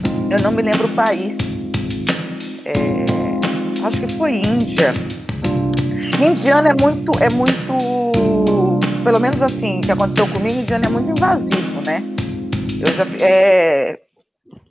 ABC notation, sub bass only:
X:1
M:4/4
L:1/16
Q:"Swing 16ths" 1/4=89
K:Bbmix
V:1 name="Sub bass" clef=bass
B,,,3 z6 z A,,,2 z4 | B,,,3 z6 z B,,,2 z3 _D,, | C,,3 z6 z B,,,2 z4 | C,,3 z6 z C,,2 z3 =B,,, |
B,,,3 z6 z A,,,2 z4 |]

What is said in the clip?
eu não me lembro o país. É, acho que foi Índia. Indiana é muito, é muito, pelo menos assim, que aconteceu comigo, indiano é muito invasivo, né? Eu já, é,